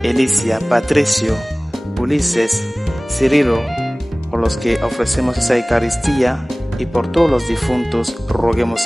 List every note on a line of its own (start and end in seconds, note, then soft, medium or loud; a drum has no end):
0.00 0.11 D#2 medium
0.00 0.11 G#3 medium
0.00 0.11 C4 medium
0.00 0.11 D#4 medium
0.00 0.11 G4 medium
0.00 0.35 G#4 medium
0.00 0.11 A#4 medium
0.15 0.56 G#3 medium
0.15 0.56 C4 medium
0.15 0.56 D#4 medium
0.15 0.56 G4 soft
0.15 0.56 A#4 medium
0.15 snare loud
0.15 ride medium
0.15 low conga soft
0.27 0.53 G2 medium
0.38 0.64 A#4 medium
0.38 ride medium
0.38 low conga medium
0.50 high conga medium
0.60 0.78 F3 medium
0.60 1.41 G#3 medium
0.60 1.41 C4 medium
0.60 1.41 D#4 medium
0.60 1.41 G4 medium
0.60 1.41 C5 medium
0.60 1.31 C5 medium
0.60 ride medium
0.83 kick medium
0.83 snare soft
0.83 ride medium
0.94 1.12 G#2 loud
0.94 low conga medium
1.06 snare soft
1.06 ride medium
1.17 1.26 G#2 medium
1.28 1.37 G#2 loud
1.28 1.52 D#5 medium
1.28 kick loud
1.28 ride medium
1.28 high conga medium
1.40 low conga medium
1.50 1.68 D#2 medium
1.50 ride medium
1.73 2.14 G#3 medium
1.73 2.14 C4 medium
1.73 2.14 D#4 medium
1.73 2.14 G4 medium
1.73 2.14 A#4 medium
1.73 snare loud
1.73 ride medium
1.73 low conga soft
1.84 2.11 G2 medium
1.96 kick medium
1.96 ride medium
1.96 low conga medium
2.08 high conga medium
2.19 2.37 F3 medium
2.19 2.87 G#3 medium
2.19 2.87 C4 medium
2.19 2.85 D#4 medium
2.19 2.87 G4 medium
2.19 2.87 C5 medium
2.19 kick loud
2.19 snare soft
2.19 ride medium
2.33 2.79 A#4 medium
2.41 snare soft
2.41 ride medium
2.53 2.70 G#2 medium
2.53 low conga medium
2.64 ride medium
2.76 2.84 G#2 loud
2.76 3.01 C5 medium
2.76 low conga soft
2.87 2.96 D#2 medium
2.87 3.27 G3 medium
2.87 3.27 D4 medium
2.87 3.27 D#4 medium
2.87 3.27 F4 medium
2.87 3.27 A#4 medium
2.87 kick loud
2.87 ride medium
2.87 high conga medium
2.98 3.69 D5 medium
2.98 low conga medium
3.10 3.27 A#1 medium
3.10 snare soft
3.10 ride medium
3.31 3.72 G3 medium
3.31 3.72 D4 medium
3.31 3.72 D#4 medium
3.31 3.72 F4 medium
3.31 3.72 A#4 medium
3.31 snare loud
3.31 ride medium
3.31 low conga soft
3.44 3.70 D2 medium
3.55 ride medium
3.55 low conga medium
3.67 3.90 F5 loud
3.67 high conga medium
3.77 3.95 C3 loud
3.77 4.45 G3 medium
3.77 4.45 D4 medium
3.77 4.44 D#4 medium
3.77 4.44 F4 medium
3.77 4.45 G4 medium
3.77 ride medium
4.00 kick medium
4.00 snare soft
4.00 ride medium
4.12 4.29 D#2 medium
4.12 low conga medium
4.23 ride medium
4.35 4.43 D#2 loud
4.35 low conga soft
4.45 4.54 C#2 medium
4.45 4.85 G#3 loud
4.45 4.85 C#4 medium
4.45 4.86 D#4 medium
4.45 4.86 F4 medium
4.45 4.86 C5 loud
4.45 kick loud
4.45 ride medium
4.45 high conga medium
4.57 low conga medium
4.68 4.86 G#1 medium
4.68 5.16 C#5 medium
4.68 ride medium
4.81 low conga soft
4.91 5.31 G#3 medium
4.91 5.31 C#4 medium
4.91 5.31 D#4 medium
4.91 5.31 F4 medium
4.91 5.31 G#4 medium
4.91 snare loud
4.91 ride medium
5.03 5.29 C2 medium
5.13 5.36 D#5 medium
5.13 kick medium
5.13 ride medium
5.13 low conga medium
5.26 high conga medium
5.35 5.54 A#2 medium
5.35 6.02 G#3 medium
5.35 6.04 C#4 medium
5.35 6.02 D#4 medium
5.35 6.04 F4 medium
5.35 6.04 C5 medium
5.35 6.00 F5 medium
5.35 kick loud
5.35 ride medium
5.48 low conga soft
5.59 ride medium
5.70 5.88 C#2 medium
5.70 low conga medium
5.81 snare soft
5.81 ride medium
5.81 low conga soft
5.92 6.01 A1 medium
6.03 6.13 G#1 loud
6.03 6.44 G#3 medium
6.03 6.44 C4 medium
6.03 6.44 D#4 medium
6.03 6.44 G4 medium
6.03 6.44 A#4 medium
6.03 6.18 G#5 medium
6.03 kick loud
6.03 ride medium
6.03 high conga loud
6.16 low conga medium
6.26 6.44 D#2 medium
6.26 ride medium
6.49 6.89 G#3 medium
6.49 6.89 C4 medium
6.49 6.89 D#4 medium
6.49 6.90 G4 medium
6.49 6.90 C5 medium
6.49 muted fretless electric bass stroke soft
6.49 snare loud
6.49 ride medium
6.49 low conga soft
6.60 6.86 G1 medium
6.72 snare soft
6.72 ride medium
6.72 low conga medium
6.83 high conga medium
6.94 7.12 F2 loud
6.94 7.75 G#3 medium
6.94 7.75 C4 medium
6.94 7.75 D#4 medium
6.94 7.75 G4 medium
6.94 7.75 A#4 loud
6.94 ride medium
7.17 7.41 C5 medium
7.17 kick medium
7.17 ride medium
7.28 7.46 G#1 medium
7.28 low conga medium
7.40 7.61 A#4 medium
7.40 ride medium
7.51 7.59 G#1 loud
7.51 low conga soft
7.62 7.71 G#1 loud
7.62 8.04 G#4 medium
7.62 kick loud
7.62 ride medium
7.62 high conga loud
7.73 low conga medium
7.84 8.02 D#2 medium
7.84 ride medium
8.07 8.48 G#3 medium
8.07 8.48 C4 medium
8.07 8.47 D#4 medium
8.07 8.48 G4 medium
8.07 8.48 C5 medium
8.07 muted fretless electric bass stroke soft
8.07 snare loud
8.07 ride loud
8.07 low conga soft
8.19 8.45 G1 medium
8.29 kick medium
8.29 ride medium
8.29 low conga medium
8.40 high conga medium
8.52 8.70 F2 medium
8.52 8.86 G#3 medium
8.52 8.86 C4 medium
8.52 8.86 D#4 medium
8.52 8.86 G4 medium
8.52 8.86 A#4 medium
8.52 kick loud
8.52 ride medium
8.75 8.86 F5 medium
8.75 ride medium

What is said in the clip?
Elicia, Patricio, Ulises, Cirilo, por los que ofrecemos esa Eucaristía y por todos los difuntos, roguemos